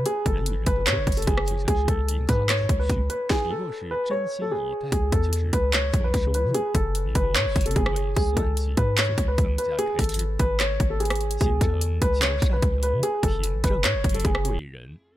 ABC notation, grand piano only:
X:1
M:4/4
L:1/16
Q:1/4=148
K:C#m
V:1 name="Grand piano"
G2 A4 B2 c3 A G4 | G2 A4 B2 c3 B3 B2 | G2 A4 B2 c3 A G4 | G2 A4 B2 c3 B3 B2 |
G2 A4 B2 c3 A G4 | G2 A4 B2 c3 B3 B2 | G2 A4 B2 c3 A G4 | G2 A4 B2 c3 B3 B2 |
G2 A4 B2 c3 A G4 |]